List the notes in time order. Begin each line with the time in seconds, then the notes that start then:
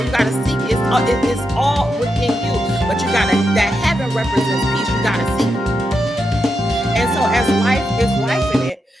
Already playing: D#5
0.06 muted fretless electric bass stroke, kick, snare, ride
0.19 C3, snare, ride
0.33 G3 C4 F4 A#4
0.45 C3, kick, hi-hat pedal, ride
0.59 snare, ride
0.71 A#1 G3 C4 F4 A4, kick, ride
0.85 snare
0.97 G3 C4 F4 C5 A#5, snare, hi-hat pedal, ride
1.11 kick, ride
1.23 G1 G5, snare, ride
1.38 G3 C4 F4 A#4 F5
1.49 A1, kick, hi-hat pedal, ride
1.59 D5
1.64 ride
1.76 A#1 D5, kick, ride
1.91 snare
2.02 A1 F4 A4 F5, hi-hat pedal, ride
2.16 kick, snare, ride
2.28 snare, ride
2.43 A1 G3 C4 F4 A#4
2.54 kick, hi-hat pedal, ride
2.68 A#1, ride
2.80 F2 G3 C4 F4 A4 A5, kick, ride
2.96 snare
3.05 G3 C4 F4 G4 G5, snare, hi-hat pedal, ride
3.20 kick, ride
3.32 G2, snare, ride
3.47 G3 C4 F4 A#4
3.58 F5, kick, hi-hat pedal, ride
3.71 A#1 A#5, ride
3.84 C2, kick, ride
3.98 C3
4.10 F4 A#4, hi-hat pedal, ride
4.24 kick, snare, ride
4.36 C3, snare, ride
4.50 G3 C4 F4 A#4
4.62 C3, kick, hi-hat pedal, ride
4.77 snare, ride
4.88 A#1 G3 C4 F4 A#4, kick, ride
5.02 snare
5.14 G3 C4 F4 C5, snare, hi-hat pedal, ride
5.27 muted fretless electric bass stroke, kick, ride
5.39 A#2, snare, ride
5.54 G3 C4 F4 A#4
5.66 A#1, kick, hi-hat pedal, ride
5.80 ride
5.91 A#1 D5, kick, ride
6.05 snare
6.17 A1 F4 A4 F5, hi-hat pedal, ride
6.31 kick, snare, ride
6.44 snare, ride
6.58 A1 G3 C4 F4 G4
6.69 kick, hi-hat pedal, ride
6.83 A#1, snare, ride
6.96 F2 G3 C4 F4 A#4 A5, kick, ride
7.10 snare
7.22 G3 C4 F4 A4, snare, hi-hat pedal, ride
7.36 G5, kick, ride
7.48 G2, snare, ride
7.63 G3 C4 F4 C5
7.75 F5, kick, hi-hat pedal, ride
7.88 A#1, ride
8.00 C2, kick, ride
8.16 C3
8.27 F4 A#4 D#5, hi-hat pedal, ride
8.41 kick, snare, ride
8.54 C3, snare, ride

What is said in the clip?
You got to seek it's, uh, it's all within you, but you got to that heaven represents peace. You got to seek it. And so, as life is life in it,